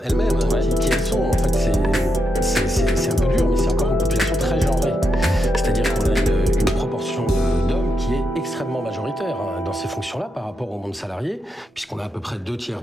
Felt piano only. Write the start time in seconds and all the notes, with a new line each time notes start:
0.10 B2
0.30 E3
0.51 G3
1.12 B2
1.33 E3
1.53 G3
1.73 B2
1.94 E3
2.15 G3
2.36 B3
2.77 B2
2.97 E3
3.18 G3
3.38 B2
3.59 E3
3.79 G3
4.41 B2
4.62 E3
4.82 G3
5.02 B2
5.23 E3
5.44 G3
5.64 B3
6.05 B2
6.26 E3
6.46 G3
6.61 B2
6.65 E3 G3
6.73 B3
7.23 B2
7.27 E3 G3
7.35 B3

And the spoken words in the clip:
elles-mêmes, qui, qui, elles sont. En fait, c'est un peu dur, mais c'est encore une population très genrée. C'est-à-dire qu'on a une, une proportion d'hommes qui est extrêmement majoritaire hein, dans ces fonctions-là par rapport au monde salarié, puisqu'on a à peu près deux tiers